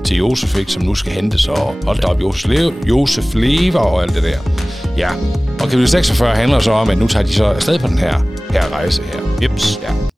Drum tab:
CC |----------------|----------------|x---------------|----------------|
HH |x-x-x-x-x-x-x-x-|x-x-x-x-x-x-x-x-|x-x-x-x-x-x-x-o-|x-x-x-x-x-x-x-o-|
CP |----x-------x---|----x-------x---|----x-------x---|----x-------x---|
SD |----o-------o---|----o-------o---|----o-------o---|----o-------o---|
BD |o--o--o---o-----|o--o--o---------|o--o--o---o-----|o--o----o-o---o-|

CC |----------------|
HH |x-x-x-x-x-x-x-o-|
CP |----x-------x---|
SD |----o-------o---|
BD |o--o--o---o-----|